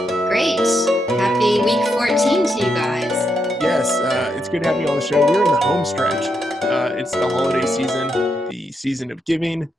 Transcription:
0.08 nylon-string guitar F#2, mandolin E5
0.57 nylon-string guitar F#3 A#3 E4, mandolin E5
0.87 mandolin C#5
1.08 nylon-string guitar B2, mandolin B4
1.18 mandolin B4
1.25 mandolin B4
1.35 mandolin B4
1.42 mandolin B4
1.51 mandolin B4
1.55 nylon-string guitar A3 D4, mandolin B4
1.59 nylon-string guitar B3, mandolin B4
1.69 mandolin B4
1.77 mandolin B4
1.85 mandolin B4
1.92 mandolin B4
2.08 nylon-string guitar A3 B3 D4, mandolin A4
2.19 mandolin A4
2.26 mandolin A4
2.35 mandolin A4
2.45 mandolin A4
2.50 mandolin A4
2.60 nylon-string guitar B2, mandolin E5
3.02 mandolin D5
3.10 nylon-string guitar F#3 B3 D4, mandolin F#5
3.20 mandolin F#5
3.28 mandolin F#5
3.36 mandolin F#5
3.44 mandolin F#5
3.50 mandolin F#5
3.61 nylon-string guitar F#3 B3 D4, mandolin E5
3.89 mandolin E5
4.10 nylon-string guitar G2, mandolin D5
4.64 nylon-string guitar G3 B3 D4, mandolin C#5
4.87 mandolin C#5
5.13 nylon-string guitar G3 B3 D4, mandolin B4
5.22 mandolin B4
5.28 mandolin B4
5.34 mandolin B4
5.45 mandolin B4
5.61 nylon-string guitar G2, mandolin F#5
5.98 mandolin E5
6.11 nylon-string guitar G3 E4 F#4, mandolin G5
6.18 mandolin G5
6.25 mandolin G5
6.34 mandolin G5
6.42 mandolin G5
6.51 mandolin G5
6.62 nylon-string guitar G3 E4 F#4, mandolin F#5
7.13 nylon-string guitar F#2, mandolin E5
7.22 mandolin E5
7.30 mandolin E5
7.38 mandolin E5
7.44 mandolin E5
7.51 mandolin E5
7.62 nylon-string guitar A#3 C#4 F#4, mandolin D5
7.83 mandolin F#5
7.88 mandolin E5
8.09 mandolin F#5 G5
8.14 nylon-string guitar A#3 C#4 F#4

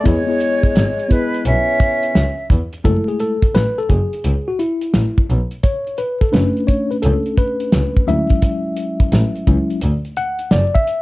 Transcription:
0.04 double bass E2, tenor saxophone G#3, tine electric piano B3 E4 G#4 C#5, flute C#5, kick, closed hi-hat
0.27 tine electric piano B3 E4 G#4 C#5
0.40 closed hi-hat
0.63 kick, closed hi-hat
0.76 double bass G#1, snare, closed hi-hat
0.99 closed hi-hat
1.08 tenor saxophone G#3, tine electric piano B3 E4 G#4 B4, flute B4, kick, closed hi-hat
1.34 closed hi-hat
1.45 double bass B1, tenor saxophone C#4, flute E5, closed hi-hat
1.80 kick, closed hi-hat
2.03 closed hi-hat
2.15 double bass C#2, snare, closed hi-hat
2.50 double bass E2, kick, closed hi-hat
2.73 closed hi-hat
2.84 double bass F#1, tine electric piano G#3 A3 E4 A4, kick, closed hi-hat
3.08 tine electric piano G#4, closed hi-hat
3.20 tine electric piano A4, closed hi-hat
3.42 kick, closed hi-hat
3.55 double bass A1, tine electric piano B4, snare, closed hi-hat
3.78 tine electric piano A4, closed hi-hat
3.90 double bass F#1, tine electric piano G#4, kick, closed hi-hat
4.13 closed hi-hat
4.24 double bass C#2, closed hi-hat
4.48 tine electric piano F#4
4.59 tine electric piano E4, closed hi-hat
4.81 closed hi-hat
4.94 double bass A1, snare, closed hi-hat
5.18 kick
5.30 double bass B1, closed hi-hat
5.51 closed hi-hat
5.63 tine electric piano C#5, kick, closed hi-hat
5.87 closed hi-hat
5.98 tine electric piano B4, closed hi-hat
6.21 tine electric piano A4, kick, closed hi-hat
6.32 double bass F#1, tine electric piano A3 C#4 D4 B4, snare, closed hi-hat
6.57 closed hi-hat
6.67 tine electric piano C#5, kick, closed hi-hat
6.91 tine electric piano B4, closed hi-hat
7.02 double bass C#2, tine electric piano A4, closed hi-hat
7.26 closed hi-hat
7.38 tine electric piano B4, kick, closed hi-hat
7.60 closed hi-hat
7.72 double bass C#2, snare, closed hi-hat
7.97 kick
8.07 double bass D2, tine electric piano F#3 G#3 C#4 E4 E5, closed hi-hat
8.29 kick, closed hi-hat
8.42 kick, closed hi-hat
8.77 closed hi-hat
9.00 kick, closed hi-hat
9.12 double bass A1, snare, closed hi-hat
9.35 closed hi-hat
9.47 double bass C#2, tine electric piano F#3 G#3 C#4 E4, kick, closed hi-hat
9.70 closed hi-hat
9.81 double bass D2, closed hi-hat
10.05 closed hi-hat
10.17 tine electric piano F#5, closed hi-hat
10.39 closed hi-hat
10.51 double bass F#1, tine electric piano D5, snare, closed hi-hat
10.75 tine electric piano E5, kick, closed hi-hat
10.87 closed hi-hat

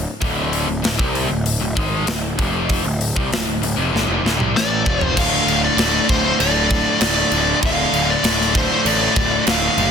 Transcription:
0.21 picked electric bass D1, distorted electric guitar D2 A2 D3, kick, open hi-hat
0.53 open hi-hat
0.67 picked electric bass D1, distorted electric guitar D2 A2
0.82 picked electric bass D1, distorted electric guitar D2 A2, snare, open hi-hat
0.97 picked electric bass C2, distorted electric guitar C3 G3 C4, kick
1.15 open hi-hat
1.29 picked electric bass D1, distorted electric guitar D2 A2
1.46 open hi-hat
1.60 picked electric bass D1, distorted electric guitar D2 A2
1.75 picked electric bass G#1, distorted electric guitar G#2 D#3 G#3, kick, open hi-hat
2.07 picked electric bass D1, distorted electric guitar D2 A2, snare, open hi-hat
2.38 picked electric bass F1, distorted electric guitar F2 C3 F3, kick, open hi-hat
2.69 kick, open hi-hat
2.84 picked electric bass D1, distorted electric guitar D2 A2
3.01 open hi-hat
3.16 picked electric bass C2, distorted electric guitar C3 G3, kick
3.31 picked electric bass D1, distorted electric guitar D2 A2, snare, open hi-hat
3.46 picked electric bass D1, distorted electric guitar D2 A2
3.62 picked electric bass D1, distorted electric guitar D2 A2, open hi-hat
3.76 picked electric bass F1, distorted electric guitar F2 C3
3.92 picked electric bass G1, distorted electric guitar G2 D3, snare
4.07 picked electric bass F1, distorted electric guitar F2 C3
4.23 picked electric bass D1, distorted electric guitar D2 A2, snare
4.38 picked electric bass C2, distorted electric guitar C3 G3, mid tom
4.54 picked electric bass A1, distorted electric guitar A2 E3 A3, lead electric guitar D5, snare
4.85 picked electric bass F1, distorted electric guitar F2 C3 F3, kick
5.01 lead electric guitar C5, floor tom
5.14 picked electric bass D1, distorted electric guitar D2 A2 D3, kick, crash
5.19 distorted electric guitar A3 F4, lead electric guitar F5
5.47 picked electric bass D1, crash
5.64 lead electric guitar D5
5.77 picked electric bass D1, distorted electric guitar D2 A2 D3, snare, crash
6.08 picked electric bass D1, distorted electric guitar D2 A2 D3, lead electric guitar C5, kick, crash
6.39 picked electric bass D1, distorted electric guitar D2 A2 D3 A3 F4, lead electric guitar D5, crash
6.70 kick, crash
7.01 picked electric bass D1, distorted electric guitar D2 A2 D3, lead electric guitar D5, snare, crash
7.32 picked electric bass D1, distorted electric guitar D2 A2 D3, crash
7.61 picked electric bass D1, distorted electric guitar D2 A2 D3 A3 F4, kick, crash
7.66 lead electric guitar F5
7.93 picked electric bass D1, crash
8.10 lead electric guitar D5
8.23 picked electric bass D1, distorted electric guitar D2 A2 D3, snare, crash
8.41 snare
8.54 distorted electric guitar D2 A2 D3, lead electric guitar C5, kick, crash
8.85 picked electric bass A1, distorted electric guitar D2 A2 D3 A3 F4, lead electric guitar D5, crash
9.16 picked electric bass D1, kick, crash
9.46 picked electric bass D1, distorted electric guitar D2 A2 D3, snare, crash
9.50 lead electric guitar F5
9.76 picked electric bass F#1, distorted electric guitar D2 A2 D3, crash

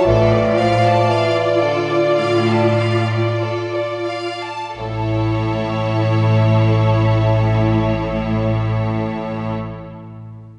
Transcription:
0.07 double bass section A1, cello section A2, bassoon E3, viola section F4, violin section A4 D5
0.33 violin section D5
0.56 bassoon F3, violin section F5
0.85 violin section A5
1.08 bassoon E3, violin section F5
1.36 violin section D5
1.62 bassoon D3, violin section A4
1.90 violin section D5
2.18 cello section A2, violin section F5
2.47 violin section A5
2.76 violin section F5
3.07 violin section D5
3.39 violin section A4
3.73 violin section D5
4.09 violin section F5
4.44 violin section A5
4.77 double bass section A1, bassoon A2, cello section A2, viola section E4, violin section A4 C#5

